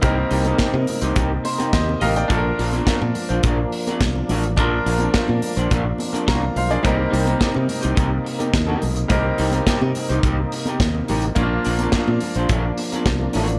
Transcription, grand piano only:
\new Staff \with { instrumentName = "Grand piano" } { \time 4/4 \key c \minor \tempo 4 = 106 << { r2 r8 c''8 <g' c'' ees''>8 <bes' ees'' f''>16 <d'' g''>16~ | <d'' g''>16 r2. r8. | r2. <f'' bes''>8 <c'' f''>16 <aes' d''>16~ | <aes' d''>16 r2. r8. |
r1 | r1 | } \\ { <g bes c' ees' bes'>2. r4 | <d' f' a' bes'>1 | <d' f' bes'>1 | <g bes c' ees' bes'>1 |
<g bes c' ees' bes'>1 | <bes des' d' f'>1 | } >> }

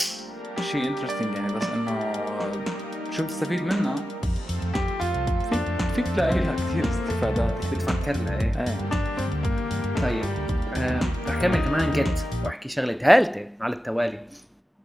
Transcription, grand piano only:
\new Staff \with { instrumentName = "Grand piano" } { \time 4/4 \key f \mixolydian \tempo 4 = 115 r4 g'4 d''4 d''8 g'8~ | g'2. r4 | r4 g'8 f'4 d'4. | c'4 bes8 a2 r8 |
r4 d'8 c'8 bes4 a8 g8~ | g4 r8 bes8 ees'4. r8 | }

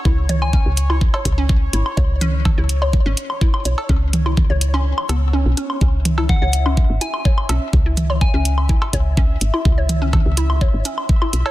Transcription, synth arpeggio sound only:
\new Staff \with { instrumentName = "Synth arpeggio sound" } { \time 4/4 \key cis \minor \tempo 4 = 125 e'16 r16 cis''16 r16 cis'16 r8 e'16 r16 cis''16 r16 cis'16 r8 e'16 r16 | cis''16 r16 cis'16 r8 e'16 r16 cis''16 r16 cis'16 r8 e'16 r16 cis''16 r16 | cis'16 r8 e'16 r16 cis''16 r16 cis'16 r8 b16 r16 cis'16 r16 cis'16 r16 | cis'16 r8 e'16 r16 cis''16 r16 cis'16 r8 e'16 r16 cis''16 r16 cis'16 r16 |
r16 e'16 r16 cis''16 r16 cis'16 r8 e'16 r16 cis''16 r16 cis'16 r8 e'16 | r16 cis''16 r16 cis'16 r8 e'16 r16 cis''16 r16 cis'16 r8 e'16 r16 cis''16 | }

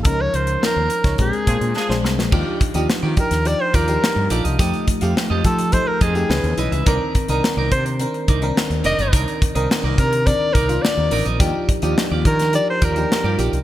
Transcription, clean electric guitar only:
\new Staff \with { instrumentName = "Clean electric guitar" } { \time 4/4 \key bes \dorian \tempo 4 = 106 r1 | \key ees \lydian <f' g' d''>8 r16 <f' g' ees''>16 r16 <f' g' d''>16 r4 <f' g' d''>16 r8. <f' g' d''>16 <f' g' ees''>16 | <g' a' ees''>8 r16 <g' a' f''>16 r16 <g' a' ees''>16 r4 <g' a' ees''>16 r8. <fes' ces'' ees''>16 <fes' ces'' fes''>16 | <ees' bes' d''>8 r16 <ees' bes' ees''>16 r16 <ees' bes' d''>16 r4 <ees' bes' d''>16 r8. <ees' bes' d''>16 <ees' bes' ees''>16 |
<ees' bes' d''>8 r16 <ees' bes' ees''>16 r16 <ees' bes' d''>16 r4 <ees' bes' d''>16 r8. <ees' bes' d''>16 <ees' bes' ees''>16 | <f' g' d''>8 r16 <f' g' ees''>16 r16 <f' g' d''>16 r4 <f' g' d''>16 r8 <f' g' d''>16 <f' g' d''>16 r16 | }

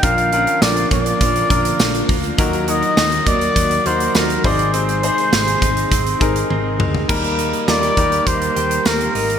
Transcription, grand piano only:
\new Staff \with { instrumentName = "Grand piano" } { \time 4/4 \key ees \major \tempo 4 = 102 <d' f' bes'>8 <des' d' f' bes'>2 <d' f' bes'>4. | <ees' ges' bes'>8 <ees' ges' bes'>2 <ees' ges' bes'>4 <ees' aes' c''>8~ | <ees' aes' c''>8 <ees' aes' c''>2 <ees' aes' bes'>4. | <g bes ees' bes'>4 <g bes ees' bes'>8 <g bes ees' bes'>2 r8 | }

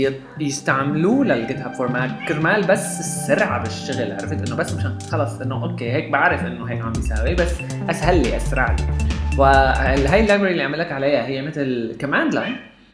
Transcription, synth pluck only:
\new Staff \with { instrumentName = "Synth pluck" } { \clef bass \time 4/4 \key c \dorian \tempo 4 = 139 c16 r8 d16 r8 c16 c16 g16 r16 c16 c16 r8 d16 r16 | r16 d16 d16 a16 r16 d16 d16 r8 d16 r8 d16 d16 a16 r16 | g,16 g,16 r8 a,16 r8 g,16 g,16 d16 r16 g,16 g,16 r8 a,16 | r8 bes,16 bes,16 f16 r16 bes,16 bes,16 r8 f,16 f16 r16 bes,16 bes,16 f,16 |
c16 r8 d16 r8 c16 c16 g16 r16 c16 c16 r8 d16 r16 | r16 d16 d16 a16 r16 d16 d16 r8 d16 r8 d16 d16 a16 r16 | }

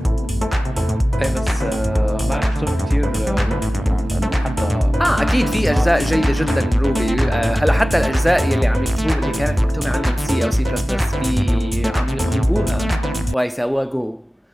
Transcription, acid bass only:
\new Staff \with { instrumentName = "Acid bass" } { \clef bass \time 4/4 \key a \minor \tempo 4 = 126 a,16 r8 a16 c16 c16 a,,16 a,16 c16 b,16 a,,16 a16 d16 d16 a,,16 r16 | a,16 r16 a,,16 r16 a16 d16 a,16 g,16 a,16 g,16 g,16 g16 b,16 d16 a,16 g,16 | a,16 r8 a16 c16 c16 a,,16 a,16 c16 b,16 a,,16 a16 d16 d16 a,,16 r16 | a,16 r16 a,,16 r16 a16 d16 a,16 g,16 a,16 g,16 a16 c'16 b,16 g,16 a,16 a16 |
a,16 r8 a16 c16 c16 a,,16 a,16 c16 b,16 a,,16 a16 d16 d16 a,,16 r16 | a,16 r16 a,,16 r16 a16 d16 a,16 a16 a,16 g,16 g,16 g16 b,16 d16 a,16 g,16 | a,16 r8 a16 c16 c16 a,,16 a,16 c16 b,16 a,,16 a16 d16 d16 a,,16 r16 | }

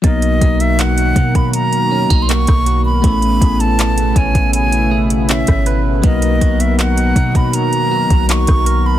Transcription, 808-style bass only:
\new Staff \with { instrumentName = "808-style bass" } { \clef bass \time 4/4 \key b \major \tempo 4 = 80 b,,8 b,,4 b,4~ b,16 b,,8 b,,8. | a,,8 a,,4 a,,4.~ a,,16 gis,,8. | b,,8 b,,4 b,4~ b,16 b,,8 b,,8. | }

